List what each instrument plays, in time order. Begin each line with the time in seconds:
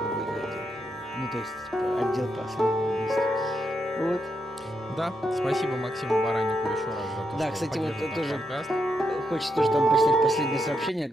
Already playing: tanpura D2 A2 D3, santur D4 D#4 G4
0.05 santur A#4
0.12 santur A#4
0.19 santur A#4
0.28 tanpura D3, santur A#4
0.36 santur A#4
0.43 santur A#4
0.92 tanpura D3
1.54 tanpura D2
1.73 santur F#4
2.02 santur G4
2.16 tanpura A2
2.59 santur A4
2.79 tanpura D3
3.10 santur C#5
3.17 santur A#4
3.40 tanpura D3
4.03 tanpura D2
4.64 tanpura A2
5.23 tanpura D3, santur F#4
5.52 santur G4
5.86 tanpura D3
6.10 santur A4
6.48 tanpura D2
6.65 santur A#4
7.11 tanpura A2
7.74 tanpura D3
8.36 tanpura D3
8.70 santur F#4
8.96 tanpura D2, santur G4
9.57 tanpura A2, santur A4
9.65 santur A4
9.71 santur A4
9.79 santur A4
9.87 santur A4
9.94 santur A4
10.01 santur A4
10.14 santur A#4
10.19 tanpura D3, santur A#4
10.29 santur A#4
10.38 santur A#4
10.44 santur A#4
10.51 santur A#4
10.59 santur A#4
10.66 santur A#4
10.74 santur A#4
10.81 tanpura D3, santur A#4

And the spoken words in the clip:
«Убойный отдел», правда. Ну, то есть типа, отдел по расследованию убийств. Вот. Да, спасибо Максиму Бараннику еще раз за то, да, что кстати, он вот тоже подкаст хочется тоже там почитать последнее сообщение.